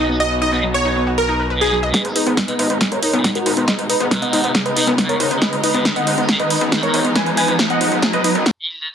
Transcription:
Already playing: B1 B3 D#4 F#4
0.09 B3
0.20 F#4 D#5
0.41 D#4 D#5
0.52 B3
0.63 F#3
0.74 B3 C#5
0.85 D#4
0.96 B3
1.07 F#4
1.18 A#4
1.28 D#4
1.39 B4
1.50 B4
1.61 F#4 G#4
1.72 F#3
1.83 D#5
1.94 G#3 B3 D#4 G#4 B4, kick, snare, closed hi-hat, riser
2.05 G#1, closed hi-hat
2.16 D#4 G#4 B4, open hi-hat
2.26 G#1 B3, closed hi-hat
2.37 G#3, kick, snare, closed hi-hat
2.48 B3 B4 D#5, closed hi-hat
2.59 G#1 D#4, open hi-hat
2.70 G#1 B3, closed hi-hat
2.81 G#4, kick, snare, closed hi-hat
2.92 G#1 A#4 C#5, closed hi-hat
3.03 D#4, open hi-hat
3.13 F#1 B3, closed hi-hat
3.24 G#3, kick, snare, closed hi-hat
3.35 B3 F#4 A#4, closed hi-hat
3.46 G#1 D#4, open hi-hat
3.57 G#1 B3, closed hi-hat
3.68 G#4 B4 D#5, kick, snare, closed hi-hat
3.79 G#1, closed hi-hat
3.89 D#4 B4 D#5, open hi-hat
4.00 G#1 B3, closed hi-hat
4.11 G#3, kick, snare, closed hi-hat
4.22 B3 D#5 F#5, closed hi-hat
4.33 G#1 D#4, open hi-hat
4.44 G#1 B3, closed hi-hat
4.55 G#4, kick, snare, closed hi-hat
4.65 G#1 B4 D#5, closed hi-hat
4.76 D#4, open hi-hat
4.87 F#1 B3, closed hi-hat
4.98 G#3, kick, snare, closed hi-hat
5.09 B3 A#4 C#5, closed hi-hat
5.20 G#1 D#4, open hi-hat
5.31 G#1 B3, closed hi-hat
5.42 G#4 B4 D#5, kick, snare, closed hi-hat
5.53 G#1, closed hi-hat
5.63 D#4 B4 D#5, open hi-hat
5.74 G#1 B3, closed hi-hat
5.85 G#3, kick, snare, closed hi-hat
5.96 B3 D#5 F#5, closed hi-hat
6.07 G#1 D#4, open hi-hat
6.18 G#1 B3, closed hi-hat
6.29 G#4, kick, snare, closed hi-hat
6.39 G#1 B4 D#5, closed hi-hat
6.50 D#4, open hi-hat
6.61 F#1 B3, closed hi-hat
6.72 G#3, kick, snare, closed hi-hat
6.83 B3 A#4 C#5, closed hi-hat
6.94 G#1 D#4, open hi-hat
7.04 G#1 B3, closed hi-hat
7.15 G#4 B4 G#5, kick, snare, closed hi-hat
7.26 G#1, closed hi-hat
7.37 D#4 B4 G#5, open hi-hat
7.48 G#1 B3, closed hi-hat
7.59 G#3, kick, snare, closed hi-hat
7.70 B3 D#5 F#5, closed hi-hat
7.81 G#1 D#4, open hi-hat
7.92 G#1 B3, closed hi-hat
8.02 G#4, kick, snare, closed hi-hat
8.13 G#1 B4 D#5, closed hi-hat
8.24 D#4, open hi-hat
8.35 F#1 B3, closed hi-hat
8.46 G#3, kick, snare, closed hi-hat

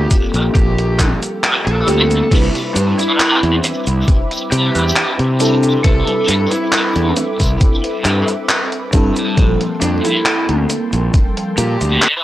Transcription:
Already playing: G3 A#3 C4 F4 G4 A4 G5
0.11 kick, closed hi-hat, cabasa
0.34 A#1, closed hi-hat, cabasa
0.55 A#1 G4, kick, closed hi-hat, cabasa
0.78 closed hi-hat
0.99 kick, clap, closed hi-hat, cabasa
1.23 closed hi-hat, cabasa
1.44 clap, closed hi-hat, cabasa
1.66 A#1 A4, closed hi-hat
1.86 D2 G3 A#3 C4 F4 G4, closed hi-hat, cabasa
2.11 closed hi-hat, cabasa
2.30 C2 G3 C4 D4 E4 B4 E5 B5 D6, kick, closed hi-hat, crash, cabasa
2.55 closed hi-hat
2.75 G2 D4, closed hi-hat, cabasa
2.98 E4, closed hi-hat, cabasa
3.20 clap, closed hi-hat, cabasa
3.43 E2, closed hi-hat
3.64 closed hi-hat, cabasa
3.87 C2, closed hi-hat, cabasa
4.08 kick, closed hi-hat, cabasa
4.31 closed hi-hat
4.52 C3 G4, closed hi-hat, cabasa
4.75 E2, closed hi-hat, cabasa
4.96 clap, closed hi-hat, cabasa
5.19 C3, closed hi-hat
5.40 G3 C4 D4 E4 A4, closed hi-hat, cabasa
5.63 closed hi-hat, cabasa
5.83 C2 G3 C4 D4 E4 A4 B4, kick, closed hi-hat, cabasa
6.07 closed hi-hat
6.28 G2 A4, closed hi-hat, cabasa
6.51 E4, closed hi-hat, cabasa
6.72 clap, closed hi-hat, cabasa
6.96 E2, closed hi-hat
7.17 closed hi-hat, cabasa
7.40 C2, kick, closed hi-hat, cabasa
7.61 kick, closed hi-hat, cabasa
7.84 closed hi-hat
8.05 G2, clap, closed hi-hat, cabasa
8.28 closed hi-hat, cabasa
8.49 clap, closed hi-hat, cabasa
8.72 closed hi-hat
8.93 G2 G3 C4 D4 E4 A4, kick, closed hi-hat, cabasa
9.16 closed hi-hat, cabasa
9.36 A#1 F3 G3 A#3 C4 A4 G5 A5 C6, kick, closed hi-hat, cabasa
9.61 closed hi-hat
9.81 F2 D4, closed hi-hat, cabasa
10.05 E4, closed hi-hat, cabasa
10.26 clap, closed hi-hat, cabasa
10.49 D2, closed hi-hat
10.70 closed hi-hat, cabasa
10.93 A#1, closed hi-hat, cabasa
11.14 kick, closed hi-hat, cabasa
11.37 closed hi-hat
11.58 A#2 G4, closed hi-hat, cabasa
11.81 D2, closed hi-hat, cabasa
12.02 clap, closed hi-hat, cabasa

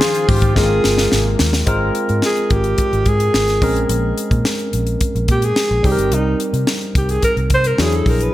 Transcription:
Already playing: D#3 F3 C#4 D#4 F4 G#4 C5
0.01 snare
0.15 closed hi-hat
0.29 G#2 G4, kick, open hi-hat
0.42 kick, closed hi-hat
0.55 G#1 C3 G#3 A#3 F4 G#4 A#4, kick, snare
0.62 C4
0.84 G1, snare
0.98 snare
1.12 G#1, snare
1.39 D#2, snare
1.53 snare
1.66 G#1 G#3 C4 F4 A#4, kick, closed hi-hat
1.95 closed hi-hat
2.09 G#2, closed hi-hat
2.22 G#4, snare
2.36 closed hi-hat
2.50 G#1 G4, kick, closed hi-hat
2.64 closed hi-hat
2.78 kick, closed hi-hat
2.93 G#1, closed hi-hat
3.06 G#2 G#4, kick, closed hi-hat
3.20 closed hi-hat
3.34 G#1, snare
3.48 snare, closed hi-hat
3.61 A#1 G#3 C4 C#4 A#4, kick, open hi-hat
3.76 closed hi-hat
3.89 A#1, closed hi-hat
4.18 closed hi-hat
4.31 A#2, kick, closed hi-hat
4.45 snare
4.59 closed hi-hat
4.73 A#1, closed hi-hat
4.87 closed hi-hat
5.01 kick, closed hi-hat
5.15 A#1, closed hi-hat
5.28 A#2 G4, kick, closed hi-hat
5.42 G#4, closed hi-hat
5.56 snare
5.71 A#1
5.83 C2 G3 C4 D#4 G#4, kick, open hi-hat
5.87 G4
5.92 A#4
5.98 G1, closed hi-hat
6.12 C2 D#4, closed hi-hat
6.40 closed hi-hat
6.53 C3, closed hi-hat
6.67 snare
6.81 closed hi-hat
6.95 C2 G4, kick, closed hi-hat
7.09 G#4, closed hi-hat
7.22 A#4, kick, closed hi-hat
7.37 C2, closed hi-hat
7.50 C3, kick, closed hi-hat
7.54 C5
7.64 A#4, closed hi-hat
7.78 E2 F#3 D4 E4 F#4 G#4, snare
7.86 G#4
7.92 A4, closed hi-hat
8.06 A#1 A#4, kick, open hi-hat
8.21 B4, closed hi-hat

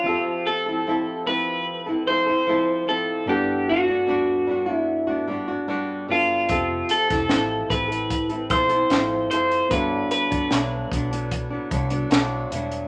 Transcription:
Already playing: F4
0.04 F3 C4 G4 E5
0.08 A4
0.47 A4
0.66 C4 E4 A4
0.87 F3 C4 E4 A4
1.26 F3 C4 E4 B4
1.30 A4
1.86 C4 E4 A4
2.06 F3 C4 E4 C5
2.10 A4
2.26 E4 A4
2.31 C4
2.47 F3 C4 E4 A4
2.87 F3 C4 E4 A4
3.26 G2 G3 B3 D4 G4 F#5
3.31 A4
3.69 F#4
3.87 B3 D4 F#4
4.07 G3 B3 D4 F#4
4.47 G3 B3 D4 F#4
4.66 D4 F#4
4.70 B3 E4
5.07 D4 F#4
5.11 B3
5.27 G3 B3 D4 F#4
5.48 D4 F#4
5.52 B3
5.68 G3 B3 D4 F#4
6.08 G2 F#3 G3 B3 D4 F4 A4
6.48 F1 F3 C4 G4 A4 E5, kick, closed hi-hat
6.53 A4
6.89 A4, closed hi-hat
7.09 F1 E4 A4, kick, snare, closed hi-hat
7.13 C4
7.28 A1 F3 C4 E4 A4, snare, closed hi-hat
7.69 A1 F3 C4 E4 A4 B4, kick, closed hi-hat
7.88 E4 A4, closed hi-hat
7.92 C4
8.10 kick, closed hi-hat
8.29 C4 E4 A4, closed hi-hat
8.50 B1 F3 C4 E4 A4 C5, kick, closed hi-hat
8.69 E4 A4, closed hi-hat
8.74 C4
8.90 A1 F3 C4 E4 A4, snare, closed hi-hat
9.30 F#1 F3 C4 E4 C5, closed hi-hat
9.34 A4
9.51 closed hi-hat
9.69 G1 G2 F#3 B3 D4 F#4 B4, kick, closed hi-hat
9.74 A4
10.11 B4, closed hi-hat
10.30 G1 B3 D4, kick, closed hi-hat
10.34 F#3
10.51 B1 G2 F#3 B3 D4, snare, closed hi-hat
10.91 B1 G2 F#3 B3 D4, kick, closed hi-hat
11.11 F#3 B3 D4, closed hi-hat
11.31 kick, closed hi-hat
11.50 F#3 B3 D4
11.71 C2 G2 F#3 B3 D4, kick, closed hi-hat
11.90 B3 D4, closed hi-hat
11.94 F#3
12.10 B1 G2 F#3 B3 D4, snare, closed hi-hat
12.51 E1 G2 F#3 B3, closed hi-hat
12.55 D4
12.72 closed hi-hat

